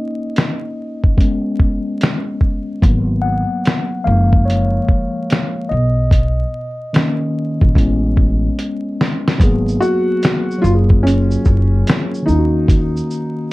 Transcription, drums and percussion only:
0.36 snare, closed hi-hat
1.04 kick
1.18 kick, closed hi-hat
1.60 kick
2.01 snare, closed hi-hat
2.41 kick
2.82 kick, closed hi-hat
3.65 snare, closed hi-hat
4.33 kick
4.50 closed hi-hat
4.89 kick
5.30 snare, closed hi-hat
6.11 kick, closed hi-hat
6.94 snare, closed hi-hat
7.61 kick
7.75 kick, closed hi-hat
8.17 kick
8.59 closed hi-hat
9.01 snare
9.28 snare
9.40 kick, closed hi-hat, shaker
9.68 shaker
9.82 shaker
10.23 snare, closed hi-hat, shaker
10.51 shaker
10.65 shaker
10.90 kick
11.07 closed hi-hat, shaker
11.31 shaker
11.45 kick, shaker
11.87 snare, closed hi-hat, shaker
12.14 shaker
12.28 shaker
12.68 kick, closed hi-hat, shaker
12.97 shaker
13.11 shaker

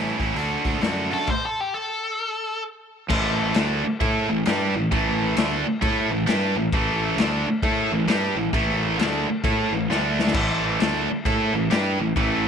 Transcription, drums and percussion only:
0.20 kick, open hi-hat
0.36 open hi-hat
0.65 kick, open hi-hat
0.81 snare, open hi-hat
1.11 open hi-hat
1.27 kick, crash
3.10 kick, crash
3.54 snare, crash
4.01 kick, crash
4.46 snare, crash
4.92 kick, crash
5.37 snare, crash
5.82 kick, crash
6.27 snare, crash
6.72 kick, crash
7.18 snare, crash
7.63 kick, crash
8.08 snare, crash
8.53 kick, crash
8.99 snare, crash
9.44 kick, crash
9.91 snare
10.19 snare
10.27 snare
10.34 kick, crash
10.80 snare, crash
11.25 kick, crash
11.71 snare, crash
12.16 kick, crash

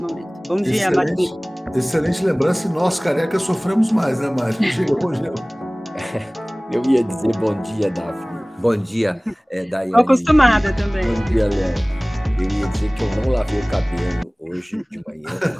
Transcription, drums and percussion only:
0.09 closed hi-hat
0.45 closed hi-hat
0.58 closed hi-hat
0.83 closed hi-hat
0.94 closed hi-hat
1.08 closed hi-hat
1.43 closed hi-hat
1.57 closed hi-hat
1.93 closed hi-hat
2.06 closed hi-hat
2.42 closed hi-hat
2.55 closed hi-hat
2.80 closed hi-hat
2.91 closed hi-hat
3.04 closed hi-hat
3.40 closed hi-hat
3.53 closed hi-hat
3.89 closed hi-hat
4.02 closed hi-hat
4.38 closed hi-hat
4.52 closed hi-hat
4.76 closed hi-hat
4.88 closed hi-hat
5.01 closed hi-hat
5.37 closed hi-hat
5.50 closed hi-hat
5.86 closed hi-hat
5.99 closed hi-hat
6.35 closed hi-hat
6.48 closed hi-hat
6.73 closed hi-hat
6.84 closed hi-hat
6.97 closed hi-hat
7.33 closed hi-hat
7.47 closed hi-hat
7.82 closed hi-hat
7.96 closed hi-hat
10.28 kick, closed hi-hat, crash, shaker
10.42 closed hi-hat, high woodblock, shaker
10.47 closed hi-hat
10.53 open hi-hat
10.66 closed hi-hat, high woodblock, shaker
10.78 kick, snare, closed hi-hat, shaker
10.92 shaker
11.02 open hi-hat
11.16 closed hi-hat, shaker
11.27 kick, closed hi-hat, shaker
11.40 closed hi-hat, shaker
11.51 open hi-hat
11.66 shaker
11.76 kick, snare, closed hi-hat, shaker
11.90 shaker
12.01 open hi-hat
12.14 closed hi-hat, shaker
12.25 kick, closed hi-hat, shaker
12.39 closed hi-hat, high woodblock, shaker
12.44 closed hi-hat
12.50 open hi-hat
12.63 closed hi-hat, high woodblock, shaker
12.74 kick, snare, closed hi-hat, shaker
12.88 shaker
12.99 snare, open hi-hat
13.12 closed hi-hat, shaker
13.24 kick, closed hi-hat, shaker
13.37 closed hi-hat, shaker
13.48 open hi-hat
13.62 shaker
13.73 kick, snare, closed hi-hat, shaker
13.87 shaker
13.97 open hi-hat
14.11 closed hi-hat, shaker

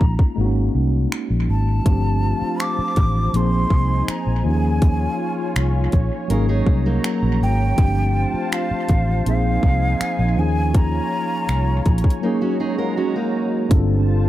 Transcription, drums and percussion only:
0.01 kick
0.19 kick
1.12 finger snap
1.86 kick, closed hi-hat
2.60 finger snap, closed hi-hat
2.96 kick, closed hi-hat
3.34 closed hi-hat
3.70 kick
4.08 finger snap, closed hi-hat
4.82 kick, closed hi-hat
5.56 finger snap, closed hi-hat
5.92 kick, closed hi-hat
6.30 closed hi-hat
6.67 kick
7.04 finger snap, closed hi-hat
7.78 kick, closed hi-hat
8.52 finger snap, closed hi-hat
8.89 kick, closed hi-hat
9.26 closed hi-hat
9.63 kick
10.01 finger snap, closed hi-hat
10.74 kick, closed hi-hat
11.49 finger snap, closed hi-hat
11.86 kick, closed hi-hat
11.98 closed hi-hat
12.04 kick
12.10 closed hi-hat
13.71 kick, closed hi-hat

